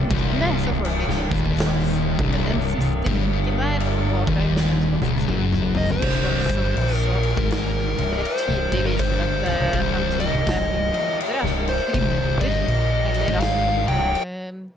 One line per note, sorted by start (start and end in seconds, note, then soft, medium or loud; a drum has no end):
0.10 0.67 C1 loud
0.10 0.69 C2 loud
0.10 kick loud
0.10 crash medium
0.71 1.05 C1 medium
0.71 0.98 C2 medium
0.85 crash soft
1.07 1.29 C1 medium
1.07 1.31 C2 medium
1.07 snare soft
1.31 2.15 D#1 loud
1.31 2.18 D#2 loud
1.31 kick loud
1.58 snare loud
1.58 crash medium
2.19 2.53 C1 loud
2.19 2.55 C2 loud
2.19 kick loud
2.32 crash medium
2.56 2.77 C1 medium
2.56 2.80 C2 medium
2.78 3.04 C1 medium
2.78 3.01 C2 medium
3.06 4.23 G1 medium
3.06 4.26 G2 loud
3.06 kick loud
3.06 crash medium
3.80 crash medium
4.27 4.97 D#1 loud
4.27 5.00 D#2 medium
4.27 kick loud
4.57 snare medium
5.01 5.26 C#1 loud
5.01 5.28 C#2 medium
5.01 high tom medium
5.29 5.99 F#1 loud
5.29 6.02 F#2 loud
5.29 mid tom medium
5.53 mid tom medium
5.75 5.90 D#5 loud
5.75 floor tom loud
5.89 6.95 C5 medium
5.89 floor tom medium
6.02 6.46 C1 medium
6.02 6.48 C2 loud
6.02 kick loud
6.02 crash loud
6.02 crash medium
6.49 6.74 G1 medium
6.49 6.76 G2 loud
6.49 kick loud
6.49 crash soft
6.76 7.33 A#1 medium
6.76 7.36 A#2 loud
6.76 crash medium
6.95 7.48 A#4 medium
7.23 crash medium
7.37 7.94 G#1 medium
7.37 7.96 G#2 loud
7.37 kick loud
7.51 8.12 A#4 medium
7.51 snare loud
7.51 crash medium
7.98 8.23 C1 medium
7.98 8.19 C2 medium
7.98 crash medium
8.13 8.26 A#4 medium
8.25 8.87 C5 medium
8.25 crash medium
8.48 8.70 C1 medium
8.48 8.72 C2 medium
8.72 9.42 G1 medium
8.72 9.45 G2 medium
8.72 kick loud
8.72 crash medium
8.86 8.99 A#4 medium
8.99 10.20 C5 medium
8.99 kick loud
8.99 crash medium
9.46 9.59 C1 medium
9.46 9.59 C2 medium
9.46 crash medium
9.59 9.72 C1 medium
9.59 9.72 C2 medium
9.73 10.29 C1 loud
9.73 10.33 C2 loud
9.73 kick loud
9.73 crash medium
10.20 11.17 D#5 loud
10.20 crash medium
10.33 10.46 C1 medium
10.33 10.47 C2 medium
10.47 10.90 C1 medium
10.47 10.85 C2 medium
10.47 kick loud
10.47 snare loud
10.47 crash medium
10.94 crash medium
11.20 crash medium
11.43 11.78 C1 medium
11.43 11.76 C2 medium
11.43 snare soft
11.68 11.93 C5 medium
11.68 crash soft
11.94 12.38 C1 medium
11.94 12.40 C2 loud
11.94 12.40 C5 medium
11.94 kick loud
11.94 crash medium
12.40 12.66 G1 medium
12.40 12.68 G2 loud
12.40 13.40 D#5 medium
12.40 kick loud
12.40 crash soft
12.68 13.24 A#1 medium
12.68 13.28 A#2 loud
12.68 crash medium
13.14 crash medium
13.28 13.85 G#1 medium
13.28 13.87 G#2 loud
13.28 kick loud
13.40 13.84 F5 loud
13.40 snare loud
13.40 crash medium
13.88 14.14 C1 medium
13.88 14.10 C2 medium
13.88 14.25 G5 loud
13.88 crash medium
14.15 crash medium